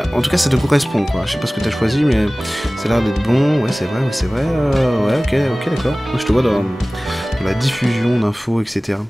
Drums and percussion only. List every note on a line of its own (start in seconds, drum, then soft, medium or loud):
0.04 kick loud
0.04 ride bell medium
0.20 snare soft
0.56 kick medium
0.56 snare loud
0.56 ride bell medium
1.07 kick loud
1.07 ride bell medium
1.60 snare loud
1.60 ride bell medium
2.12 kick loud
2.12 ride bell medium
2.64 kick medium
2.64 snare loud
2.64 ride bell medium
3.16 kick loud
3.16 ride bell medium
3.68 snare loud
3.68 ride bell medium
4.20 kick loud
4.20 ride bell medium
4.36 snare soft
4.72 kick medium
4.72 snare loud
4.72 ride bell medium
5.13 snare soft
5.24 kick loud
5.24 ride bell medium
5.76 snare loud
5.76 ride bell medium
6.28 kick loud
6.28 ride bell medium
6.80 kick loud
6.80 snare loud
6.80 ride bell medium
6.95 snare soft
7.21 snare soft
7.32 kick loud
7.32 ride bell medium
7.84 snare loud
7.84 ride bell medium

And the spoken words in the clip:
En tout cas, ça te correspond, quoi. Je sais pas ce que tu as choisi, mais ça a l'air d'être bon. Ouais, c'est vrai, ouais, c'est vrai. Euh, ouais, ok, ok, d'accord. Moi, je te vois dans, dans la diffusion d'infos, etc.